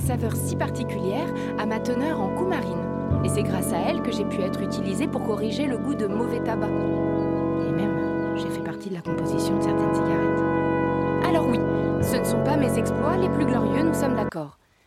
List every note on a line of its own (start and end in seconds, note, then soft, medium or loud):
0.03 0.10 F#2 medium
0.09 6.05 F#1 medium
0.09 6.05 A3 medium
0.09 3.05 C#4 medium
0.09 3.06 B4 medium
3.10 4.18 F#2 loud
3.10 6.05 D4 medium
3.10 6.05 D5 medium
6.07 8.73 F#1 medium
6.07 8.88 G#3 medium
6.07 8.89 E4 medium
6.07 8.88 B4 medium
9.05 14.29 F#1 loud
9.05 11.96 G#3 medium
9.05 11.96 E4 loud
9.05 14.29 B4 medium
12.00 13.06 F#2 loud
12.00 14.29 A3 medium
12.00 14.29 C#4 loud